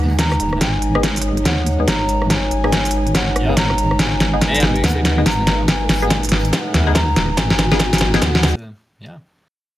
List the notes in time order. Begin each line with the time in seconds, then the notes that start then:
Already playing: D#2 G#3 D#4 B4 F#5
0.19 A#5, kick, snare, closed hi-hat
0.32 cross-stick
0.40 D#1, closed hi-hat
0.53 cross-stick
0.61 G#1 C#5 G#5, kick, snare, closed hi-hat
0.82 closed hi-hat
0.95 B3 D#4 G#4, cross-stick
1.03 kick, snare, closed hi-hat
1.16 closed hi-hat
1.22 closed hi-hat
1.37 closed hi-hat
1.45 D#2 F#5, kick, snare, closed hi-hat
1.67 closed hi-hat
1.80 B3 D#4 G#4
1.88 G#1 A#5, kick, snare, closed hi-hat
2.09 closed hi-hat
2.22 cross-stick
2.30 G#5 A#5, kick, snare, closed hi-hat
2.51 G#1, closed hi-hat
2.64 B3 D#4 G#4, cross-stick
2.72 kick, snare, closed hi-hat
2.85 closed hi-hat
2.91 closed hi-hat
3.07 closed hi-hat
3.15 G#1 F#5, kick, snare, closed hi-hat
3.36 cross-stick, closed hi-hat
3.49 B3 D#4 G#4
3.57 A#5, kick, snare, closed hi-hat
3.70 cross-stick
3.78 closed hi-hat
3.91 cross-stick
3.99 G#1 B4 G#5, kick, snare, closed hi-hat
4.20 snare, closed hi-hat
4.33 B3 D#4 G#4
4.41 kick, snare, closed hi-hat
4.54 closed hi-hat
4.60 snare, closed hi-hat
4.76 closed hi-hat
4.84 D#2 F#5, kick, snare, closed hi-hat
5.05 snare, closed hi-hat
5.18 B3 D#4 G#4
5.26 G#1 A#5, kick, snare, closed hi-hat
5.47 snare, closed hi-hat
5.68 G#5, kick, snare, closed hi-hat
5.89 G#1, snare, closed hi-hat
6.02 B3 D#4 G#4
6.10 kick, snare, closed hi-hat
6.23 closed hi-hat
6.29 snare, closed hi-hat
6.45 closed hi-hat
6.53 G#5, kick, snare, closed hi-hat
6.58 F#5
6.74 D#2, snare, closed hi-hat
6.87 B3 D#4 G#4
6.95 A#5, kick, snare, closed hi-hat
7.16 D#1, snare, closed hi-hat
7.37 G#1 F#4 G#5, kick, snare, closed hi-hat
7.50 snare
7.59 snare, closed hi-hat
7.71 B3 D#4 G#4, snare
7.79 kick, snare, closed hi-hat
7.93 snare, closed hi-hat
7.98 snare, closed hi-hat
8.14 B3 D#4 G#4, snare, closed hi-hat
8.22 D#2 F#5 G#5, kick, snare, closed hi-hat
8.35 snare
8.43 snare, closed hi-hat